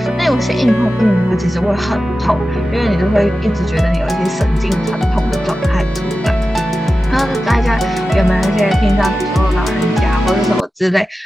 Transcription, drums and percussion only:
3.79 kick medium
3.79 closed hi-hat soft
3.94 closed hi-hat soft
4.10 closed hi-hat medium
4.25 closed hi-hat soft
4.41 kick loud
4.41 closed hi-hat soft
4.56 closed hi-hat soft
4.72 closed hi-hat medium
4.87 closed hi-hat soft
5.03 kick medium
5.03 closed hi-hat soft
5.18 closed hi-hat soft
5.33 closed hi-hat medium
5.49 closed hi-hat soft
5.64 kick medium
5.64 closed hi-hat soft
5.80 closed hi-hat soft
5.96 closed hi-hat medium
6.11 closed hi-hat soft
6.26 kick medium
6.26 closed hi-hat soft
6.42 closed hi-hat soft
6.58 closed hi-hat medium
6.73 closed hi-hat soft
6.88 kick loud
6.88 closed hi-hat soft
7.04 closed hi-hat soft
7.19 closed hi-hat medium
7.35 closed hi-hat soft
7.50 kick loud
7.50 closed hi-hat soft
7.66 closed hi-hat soft
7.81 closed hi-hat medium
7.97 closed hi-hat soft
8.12 kick loud
8.12 closed hi-hat soft
8.28 closed hi-hat soft
8.43 closed hi-hat medium
8.59 closed hi-hat soft
8.74 kick loud
8.74 closed hi-hat soft
8.89 closed hi-hat soft
9.05 closed hi-hat medium
9.20 closed hi-hat soft
9.36 kick loud
9.36 closed hi-hat soft
9.51 closed hi-hat soft
9.67 closed hi-hat medium
9.82 closed hi-hat soft
9.98 kick loud
9.98 closed hi-hat soft
10.13 closed hi-hat soft
10.28 closed hi-hat medium
10.44 closed hi-hat soft

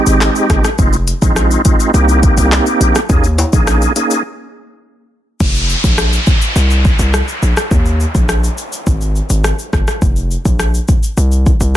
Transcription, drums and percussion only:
0.06 maracas medium
0.06 shaker medium
0.21 cross-stick loud
0.21 clap loud
0.21 maracas medium
0.21 shaker medium
0.35 maracas medium
0.35 shaker medium
0.50 kick medium
0.50 cross-stick loud
0.50 closed hi-hat medium
0.50 shaker soft
0.64 cross-stick medium
0.64 maracas medium
0.64 shaker medium
0.78 kick loud
0.78 maracas medium
0.78 shaker medium
0.93 maracas medium
0.93 shaker soft
1.07 closed hi-hat medium
1.07 maracas medium
1.07 shaker medium
1.22 kick medium
1.22 maracas medium
1.22 shaker medium
1.36 cross-stick medium
1.36 shaker medium
1.36 maracas medium
1.51 maracas medium
1.51 shaker medium
1.65 kick medium
1.65 closed hi-hat medium
1.65 shaker medium
1.65 maracas medium
1.80 shaker medium
1.80 maracas medium
1.94 shaker medium
1.94 maracas medium
2.09 shaker medium
2.09 maracas soft
2.23 kick medium
2.23 closed hi-hat medium
2.23 maracas soft
2.23 shaker soft
2.37 maracas medium
2.37 shaker medium
2.52 cross-stick medium
2.52 clap loud
2.52 maracas medium
2.52 shaker medium
2.66 maracas medium
2.66 shaker medium
2.81 closed hi-hat medium
2.81 shaker soft
2.95 cross-stick medium
2.95 maracas medium
2.95 shaker medium
3.09 kick loud
3.09 maracas medium
3.09 shaker medium
3.24 maracas medium
3.24 shaker soft
3.38 closed hi-hat medium
3.38 high timbale medium
3.38 maracas medium
3.38 shaker medium
3.53 kick loud
3.53 maracas medium
3.53 shaker medium
3.67 cross-stick medium
3.67 maracas medium
3.67 shaker medium
3.81 maracas medium
3.81 shaker medium
3.96 closed hi-hat medium
3.96 maracas medium
3.96 shaker medium
4.11 maracas medium
4.11 shaker medium
5.40 kick loud
5.40 crash medium
5.40 shaker medium
5.55 shaker soft
5.69 shaker medium
5.84 kick medium
5.84 shaker medium
5.98 cross-stick medium
5.98 shaker medium
6.13 shaker medium
6.27 kick medium
6.27 shaker medium
6.42 shaker medium
6.56 shaker medium
6.70 shaker soft
6.85 kick loud
6.85 shaker soft
6.99 shaker medium
7.14 cross-stick medium
7.14 shaker medium
7.28 shaker medium
7.42 shaker soft
7.57 cross-stick medium
7.57 shaker medium
7.71 kick loud
7.71 shaker medium
7.86 shaker soft
8.00 shaker medium
8.15 kick medium
8.15 shaker medium
8.29 cross-stick medium
8.29 shaker medium
8.44 shaker medium
8.58 shaker medium
8.72 shaker medium
8.87 kick medium
8.87 shaker medium
9.01 shaker soft
9.16 shaker soft
9.30 shaker medium
9.44 cross-stick medium
9.44 shaker medium
9.59 shaker medium
9.73 kick loud
9.73 cross-stick medium
9.73 shaker soft
9.87 cross-stick medium
9.87 shaker medium
10.02 kick loud
10.02 shaker medium
10.16 shaker soft
10.31 shaker medium
10.45 kick medium
10.45 shaker medium
10.59 cross-stick medium
10.59 shaker medium
10.74 shaker medium
10.88 kick medium
10.88 shaker medium
11.03 shaker medium
11.17 shaker medium
11.32 shaker soft
11.46 kick medium
11.46 shaker soft
11.60 shaker medium

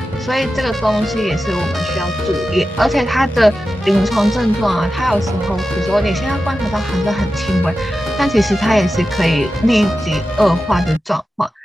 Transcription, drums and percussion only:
0.13 cowbell medium
0.13 high conga medium
0.13 long guiro medium
0.42 cowbell medium
0.42 high conga medium
0.42 low conga medium
0.42 short guiro medium
0.57 short guiro medium
0.72 cowbell loud
0.72 long guiro medium
1.01 cowbell medium
1.01 high conga medium
1.01 short guiro medium
1.16 short guiro medium
1.31 cowbell medium
1.31 high conga medium
1.31 long guiro medium
1.59 cowbell medium
1.59 high conga medium
1.59 short guiro medium
1.74 short guiro medium
1.89 cowbell loud
1.89 long guiro medium
2.18 cowbell medium
2.18 high conga medium
2.18 short guiro medium
2.33 low conga medium
2.33 short guiro medium
2.48 cowbell medium
2.48 high conga medium
2.48 long guiro medium
2.77 cowbell medium
2.77 high conga medium
2.77 low conga medium
2.77 low timbale medium
2.77 short guiro medium
2.92 short guiro medium
3.06 cowbell loud
3.06 long guiro medium
3.36 cowbell medium
3.36 high conga medium
3.36 short guiro medium
3.51 short guiro medium
3.65 cowbell medium
3.65 high conga medium
3.65 long guiro medium
3.95 cowbell medium
3.95 high conga medium
3.95 low timbale medium
3.95 short guiro medium
4.10 short guiro medium
4.24 cowbell loud
4.24 long guiro medium
4.54 cowbell medium
4.54 high conga medium
4.54 short guiro medium
4.68 low conga medium
4.68 short guiro medium
4.83 cowbell medium
4.83 long guiro medium
4.98 high conga medium
4.98 high timbale medium
5.08 low conga medium
5.12 cowbell medium
5.12 short guiro medium
5.17 low conga medium
5.27 low conga medium
5.27 low timbale loud
5.27 short guiro medium
5.41 cowbell loud
5.41 high conga soft
5.41 long guiro medium
5.71 cowbell medium
5.71 high conga medium
5.71 short guiro medium
5.86 high conga medium
5.86 short guiro medium
6.00 cowbell medium
6.00 high conga soft
6.00 low conga medium
6.00 long guiro medium
6.16 high conga medium
6.30 cowbell medium
6.30 high conga medium
6.30 short guiro medium
6.45 short guiro medium
6.59 cowbell loud
6.59 high conga soft
6.59 low conga medium
6.59 long guiro medium
6.89 cowbell medium
6.89 high conga medium
6.89 short guiro medium
7.04 high conga medium
7.04 short guiro medium
7.18 cowbell medium
7.18 high conga soft
7.18 low conga medium
7.18 long guiro medium
7.34 high conga medium
7.48 cowbell medium
7.48 high conga medium
7.48 low conga medium
7.48 short guiro medium
7.63 short guiro medium
7.76 cowbell loud
7.76 high conga soft
7.76 long guiro medium
8.06 cowbell medium
8.06 high conga medium
8.06 short guiro medium
8.21 high conga medium
8.21 short guiro medium
8.35 cowbell medium
8.35 high conga soft
8.35 low conga medium
8.35 long guiro medium
8.64 cowbell medium
8.64 high conga medium
8.64 low timbale medium
8.64 short guiro medium
8.80 short guiro medium
8.94 cowbell loud
8.94 high conga soft
8.94 low conga medium
8.94 long guiro medium
9.24 cowbell medium
9.24 high conga medium
9.24 short guiro medium
9.39 short guiro medium
9.53 cowbell medium
9.53 high conga soft
9.53 low conga medium
9.53 long guiro medium
9.83 cowbell medium
9.83 high conga medium
9.83 low conga medium
9.83 low timbale medium
9.83 short guiro medium
9.98 short guiro medium
10.12 cowbell loud
10.12 high conga soft
10.12 long guiro medium
10.41 cowbell medium
10.41 high conga medium
10.41 short guiro medium
10.56 short guiro medium
10.70 cowbell medium
10.70 high conga soft
10.70 low conga medium
10.70 long guiro medium

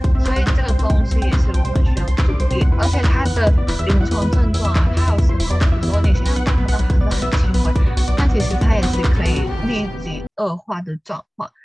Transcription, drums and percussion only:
0.04 kick loud
0.04 closed hi-hat medium
0.26 clap medium
0.26 closed hi-hat medium
0.36 closed hi-hat medium
0.47 kick loud
0.47 clap loud
0.47 closed hi-hat medium
0.68 closed hi-hat medium
0.79 closed hi-hat medium
0.90 kick loud
0.90 closed hi-hat medium
1.11 closed hi-hat medium
1.22 closed hi-hat medium
1.33 kick loud
1.33 clap loud
1.33 closed hi-hat medium
1.54 closed hi-hat medium
1.65 closed hi-hat medium
1.76 kick loud
1.76 closed hi-hat medium
1.97 closed hi-hat medium
2.08 closed hi-hat medium
2.18 kick loud
2.18 clap loud
2.18 closed hi-hat medium
2.40 closed hi-hat medium
2.51 closed hi-hat medium
2.61 kick loud
2.61 closed hi-hat medium
2.83 open hi-hat loud
2.93 closed hi-hat medium
3.04 kick loud
3.04 clap loud
3.04 closed hi-hat medium
3.26 open hi-hat loud
3.36 closed hi-hat medium
3.47 kick loud
3.47 closed hi-hat medium
3.68 clap medium
3.68 open hi-hat medium
3.79 closed hi-hat medium
3.90 kick loud
3.90 clap loud
3.90 closed hi-hat medium
4.11 open hi-hat loud
4.22 closed hi-hat medium
4.33 kick loud
4.33 closed hi-hat medium
4.54 open hi-hat loud
4.65 closed hi-hat medium
4.76 kick loud
4.76 clap loud
4.76 closed hi-hat medium
4.97 open hi-hat loud
5.08 closed hi-hat medium
5.18 kick loud
5.18 closed hi-hat medium
5.40 open hi-hat medium
5.61 kick loud
5.61 clap loud
5.61 closed hi-hat medium
5.83 open hi-hat medium
5.94 closed hi-hat medium
6.04 kick loud
6.04 closed hi-hat medium
6.26 open hi-hat loud
6.36 closed hi-hat medium
6.47 kick loud
6.47 clap loud
6.47 closed hi-hat medium
6.68 open hi-hat loud
6.79 closed hi-hat medium
6.90 kick loud
6.90 closed hi-hat medium
7.11 clap medium
7.11 open hi-hat loud
7.22 closed hi-hat medium
7.33 kick loud
7.33 clap loud
7.33 closed hi-hat medium
7.54 open hi-hat loud
7.65 closed hi-hat medium
7.76 kick loud
7.76 closed hi-hat medium
7.97 open hi-hat loud
8.08 closed hi-hat medium
8.18 kick loud
8.18 clap loud
8.18 closed hi-hat medium
8.40 open hi-hat loud
8.51 closed hi-hat medium
8.61 kick loud
8.61 closed hi-hat medium
8.83 clap medium
8.83 open hi-hat medium
8.93 closed hi-hat medium
9.04 kick loud
9.04 clap loud
9.04 closed hi-hat medium
9.26 open hi-hat loud
9.36 closed hi-hat medium

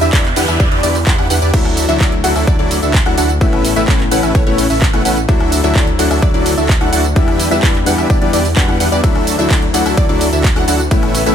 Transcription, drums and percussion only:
0.01 closed hi-hat soft
0.01 tambourine soft
0.13 kick loud
0.13 clap loud
0.13 closed hi-hat medium
0.13 tambourine soft
0.25 clap soft
0.25 closed hi-hat soft
0.36 open hi-hat loud
0.36 tambourine medium
0.48 closed hi-hat soft
0.48 tambourine soft
0.48 high woodblock medium
0.60 kick loud
0.60 closed hi-hat medium
0.60 tambourine soft
0.72 closed hi-hat soft
0.83 open hi-hat loud
0.83 tambourine medium
0.95 open hi-hat medium
0.95 tambourine soft
1.07 kick loud
1.07 clap loud
1.07 closed hi-hat medium
1.07 tambourine soft
1.19 closed hi-hat soft
1.19 high woodblock medium
1.30 open hi-hat loud
1.30 tambourine medium
1.42 closed hi-hat soft
1.42 tambourine soft
1.54 kick loud
1.54 closed hi-hat medium
1.54 tambourine soft
1.54 crash medium
1.65 closed hi-hat soft
1.65 high woodblock medium
1.77 open hi-hat loud
1.77 tambourine medium
1.89 closed hi-hat soft
1.89 tambourine soft
2.00 kick loud
2.00 clap loud
2.00 closed hi-hat medium
2.00 tambourine soft
2.12 closed hi-hat soft
2.24 open hi-hat loud
2.24 tambourine medium
2.36 open hi-hat medium
2.36 tambourine soft
2.36 high woodblock medium
2.47 kick loud
2.47 closed hi-hat medium
2.47 tambourine soft
2.59 closed hi-hat soft
2.71 open hi-hat loud
2.71 tambourine medium
2.83 closed hi-hat soft
2.83 tambourine soft
2.94 kick loud
2.94 clap loud
2.94 closed hi-hat medium
2.94 tambourine soft
3.06 closed hi-hat soft
3.06 high woodblock medium
3.18 open hi-hat loud
3.18 tambourine medium
3.29 closed hi-hat soft
3.29 tambourine soft
3.41 kick loud
3.41 closed hi-hat medium
3.41 tambourine soft
3.53 closed hi-hat soft
3.53 high woodblock medium
3.65 open hi-hat loud
3.65 tambourine medium
3.76 closed hi-hat soft
3.76 tambourine soft
3.88 kick loud
3.88 clap loud
3.88 closed hi-hat medium
3.88 tambourine soft
4.00 clap soft
4.00 closed hi-hat soft
4.11 open hi-hat loud
4.11 tambourine medium
4.23 closed hi-hat soft
4.23 tambourine soft
4.23 high woodblock medium
4.35 kick loud
4.35 closed hi-hat medium
4.35 tambourine soft
4.47 closed hi-hat soft
4.58 open hi-hat loud
4.58 tambourine medium
4.70 open hi-hat medium
4.70 tambourine soft
4.82 kick loud
4.82 clap loud
4.82 closed hi-hat medium
4.82 tambourine soft
4.93 closed hi-hat soft
4.93 high woodblock medium
5.05 open hi-hat loud
5.05 tambourine medium
5.17 closed hi-hat soft
5.17 tambourine soft
5.29 kick loud
5.29 closed hi-hat medium
5.29 tambourine soft
5.40 closed hi-hat soft
5.40 high woodblock medium
5.52 open hi-hat loud
5.52 tambourine medium
5.64 closed hi-hat soft
5.64 tambourine soft
5.76 kick loud
5.76 clap loud
5.76 closed hi-hat medium
5.76 tambourine soft
5.87 closed hi-hat soft
5.99 open hi-hat loud
5.99 tambourine medium
6.11 open hi-hat medium
6.11 tambourine soft
6.11 high woodblock medium
6.22 kick loud
6.22 closed hi-hat medium
6.22 tambourine soft
6.34 closed hi-hat soft
6.46 open hi-hat loud
6.46 tambourine medium
6.58 closed hi-hat soft
6.58 tambourine soft
6.69 kick loud
6.69 clap loud
6.69 closed hi-hat medium
6.69 tambourine soft
6.81 closed hi-hat soft
6.81 high woodblock medium
6.93 open hi-hat loud
6.93 tambourine medium
7.04 closed hi-hat soft
7.04 tambourine soft
7.16 kick loud
7.16 closed hi-hat medium
7.16 tambourine soft
7.28 closed hi-hat soft
7.28 high woodblock medium
7.40 open hi-hat loud
7.40 tambourine medium
7.51 closed hi-hat soft
7.51 tambourine soft
7.63 kick loud
7.63 clap loud
7.63 closed hi-hat medium
7.63 tambourine soft
7.75 clap soft
7.75 closed hi-hat soft
7.86 open hi-hat loud
7.86 tambourine medium
7.98 closed hi-hat soft
7.98 tambourine soft
7.98 high woodblock medium
8.10 kick loud
8.10 closed hi-hat medium
8.10 tambourine soft
8.22 closed hi-hat soft
8.33 open hi-hat loud
8.33 tambourine medium
8.45 open hi-hat medium
8.45 tambourine soft
8.57 kick loud
8.57 clap loud
8.57 closed hi-hat medium
8.57 tambourine soft
8.68 closed hi-hat soft
8.68 high woodblock medium
8.80 open hi-hat loud
8.80 tambourine medium
8.92 tambourine soft
9.04 kick loud
9.04 closed hi-hat medium
9.04 ride medium
9.04 tambourine soft
9.15 closed hi-hat soft
9.15 high woodblock medium
9.27 open hi-hat loud
9.27 tambourine medium
9.39 closed hi-hat soft
9.39 tambourine soft
9.51 kick loud
9.51 clap loud
9.51 closed hi-hat medium
9.51 ride medium
9.51 tambourine soft
9.62 closed hi-hat soft
9.74 open hi-hat loud
9.74 tambourine medium
9.86 open hi-hat medium
9.86 tambourine soft
9.86 high woodblock medium
9.97 kick loud
9.97 closed hi-hat medium
9.97 ride medium
9.97 tambourine soft
10.09 closed hi-hat soft
10.21 open hi-hat loud
10.21 tambourine medium
10.33 closed hi-hat soft
10.33 tambourine soft
10.44 kick loud
10.44 clap loud
10.44 closed hi-hat medium
10.44 ride medium
10.44 tambourine soft
10.56 closed hi-hat soft
10.56 high woodblock medium
10.68 open hi-hat loud
10.68 tambourine medium
10.79 closed hi-hat soft
10.79 tambourine soft
10.91 kick loud
10.91 closed hi-hat medium
10.91 ride medium
10.91 tambourine soft
11.03 closed hi-hat soft
11.03 high woodblock medium
11.15 open hi-hat loud
11.15 tambourine medium
11.26 closed hi-hat soft
11.26 tambourine soft

